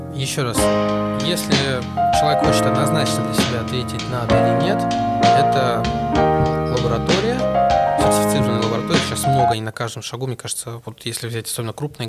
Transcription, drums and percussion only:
0.58 kick loud
0.58 crash medium
0.89 ride soft
1.20 ride medium
1.52 snare loud
1.52 ride medium
1.82 ride soft
2.13 kick medium
2.13 ride medium
2.44 kick medium
2.44 ride medium
2.75 ride soft
3.06 ride medium
3.38 snare loud
3.38 ride medium
3.68 ride soft
3.99 ride medium
4.30 kick loud
4.30 ride medium
4.60 ride soft
4.91 ride medium
5.23 snare loud
5.23 ride medium
5.53 ride soft
5.84 kick medium
5.84 ride medium
6.15 kick medium
6.15 ride medium
6.46 ride soft
6.77 ride medium
7.09 snare loud
7.09 ride medium
7.39 ride soft
7.70 kick medium
7.70 ride medium
8.01 kick loud
8.01 ride medium
8.31 ride soft
8.62 ride medium
8.94 snare loud
8.94 ride medium
9.24 ride soft

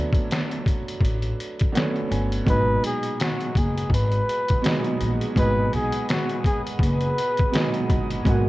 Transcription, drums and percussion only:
0.12 kick loud
0.12 closed hi-hat soft
0.31 finger snap medium
0.31 snare loud
0.31 closed hi-hat medium
0.51 closed hi-hat soft
0.66 kick medium
0.66 closed hi-hat medium
0.88 closed hi-hat soft
1.01 kick medium
1.05 closed hi-hat medium
1.22 closed hi-hat soft
1.40 closed hi-hat medium
1.60 kick medium
1.60 closed hi-hat medium
1.75 finger snap medium
1.75 snare loud
1.75 closed hi-hat medium
1.96 closed hi-hat soft
2.12 closed hi-hat medium
2.32 closed hi-hat soft
2.47 kick loud
2.47 closed hi-hat medium
2.84 closed hi-hat medium
3.03 closed hi-hat soft
3.20 finger snap medium
3.20 snare loud
3.20 closed hi-hat medium
3.41 closed hi-hat soft
3.55 kick medium
3.55 closed hi-hat medium
3.77 closed hi-hat soft
3.90 kick medium
3.94 closed hi-hat medium
4.12 closed hi-hat soft
4.29 closed hi-hat medium
4.49 kick medium
4.49 closed hi-hat soft
4.64 finger snap medium
4.64 snare loud
4.64 closed hi-hat medium
4.85 closed hi-hat soft
5.01 closed hi-hat medium
5.21 closed hi-hat soft
5.36 kick loud
5.36 closed hi-hat medium
5.73 closed hi-hat medium
5.92 closed hi-hat soft
6.09 finger snap medium
6.09 snare loud
6.09 closed hi-hat medium
6.30 closed hi-hat soft
6.44 kick medium
6.44 closed hi-hat medium
6.67 closed hi-hat soft
6.79 kick medium
6.79 closed hi-hat medium
7.00 closed hi-hat soft
7.18 closed hi-hat medium
7.37 kick medium
7.37 closed hi-hat soft
7.53 finger snap medium
7.53 snare loud
7.53 closed hi-hat medium
7.74 closed hi-hat soft
7.90 kick medium
7.90 closed hi-hat medium
8.10 closed hi-hat soft
8.25 kick loud
8.25 closed hi-hat medium

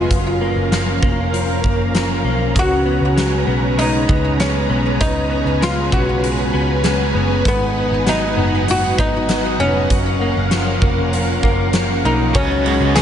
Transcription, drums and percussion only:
0.11 kick medium
0.11 closed hi-hat medium
0.72 snare medium
0.72 closed hi-hat medium
1.03 kick medium
1.34 closed hi-hat medium
1.64 kick medium
1.95 snare medium
1.95 closed hi-hat medium
2.56 kick medium
2.56 closed hi-hat medium
3.18 snare medium
3.18 closed hi-hat medium
3.79 closed hi-hat medium
4.09 kick medium
4.40 snare medium
4.40 closed hi-hat medium
5.01 kick medium
5.01 closed hi-hat medium
5.62 snare medium
5.62 closed hi-hat medium
5.92 kick medium
6.24 closed hi-hat medium
6.84 snare medium
6.84 closed hi-hat medium
7.45 kick medium
7.45 closed hi-hat medium
8.07 snare medium
8.07 closed hi-hat medium
8.68 closed hi-hat medium
8.98 kick medium
9.29 snare medium
9.29 closed hi-hat medium
9.90 kick medium
9.90 closed hi-hat medium
10.51 snare medium
10.51 closed hi-hat medium
10.82 kick medium
11.13 closed hi-hat medium
11.43 kick medium
11.73 snare loud
11.73 closed hi-hat medium
12.34 kick loud
12.34 ride medium
12.66 ride soft
12.96 snare loud
12.96 ride medium
12.96 tambourine medium

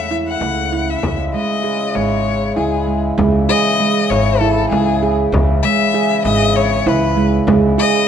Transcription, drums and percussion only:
0.41 frame drum soft
0.72 frame drum soft
1.03 frame drum medium
1.95 frame drum soft
2.57 frame drum soft
3.19 frame drum medium
4.12 frame drum soft
4.72 frame drum soft
5.03 frame drum soft
5.34 frame drum medium
6.25 frame drum medium
6.87 frame drum medium
7.18 frame drum soft
7.48 frame drum medium

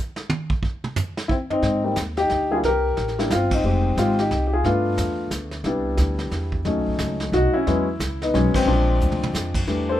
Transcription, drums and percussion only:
0.16 snare soft
0.30 high tom loud
0.50 kick medium
0.63 kick medium
0.84 mid tom medium
0.96 floor tom loud
0.96 hi-hat pedal medium
1.17 snare medium
1.29 kick medium
1.50 floor tom soft
1.62 brush sweep soft
1.62 snare soft
1.96 snare medium
1.96 hi-hat pedal medium
2.17 snare soft
2.30 snare soft
2.63 brush sweep soft
2.63 snare soft
2.97 snare soft
3.08 snare soft
3.19 snare soft
3.30 snare medium
3.30 hi-hat pedal medium
3.51 kick medium
3.51 crash medium
3.64 brush sweep soft
3.98 snare medium
3.98 hi-hat pedal soft
4.19 snare soft
4.31 snare soft
4.64 brush sweep soft
4.64 snare soft
4.98 snare medium
4.98 hi-hat pedal medium
5.31 snare medium
5.31 hi-hat pedal medium
5.51 snare soft
5.64 brush sweep soft
5.64 snare soft
5.97 snare medium
5.97 hi-hat pedal medium
6.19 snare soft
6.31 snare soft
6.52 kick medium
6.65 brush sweep soft
6.65 snare soft
6.99 snare medium
6.99 hi-hat pedal soft
7.20 snare soft
7.33 snare soft
7.67 brush sweep soft
7.67 snare soft
8.00 snare medium
8.00 hi-hat pedal medium
8.22 snare soft
8.35 snare soft
8.54 kick medium
8.54 crash medium
8.68 brush sweep soft
9.01 hi-hat pedal medium
9.12 mid tom medium
9.23 mid tom medium
9.35 snare medium
9.35 hi-hat pedal medium
9.54 kick medium
9.54 crash medium
9.67 brush sweep soft
9.67 snare soft

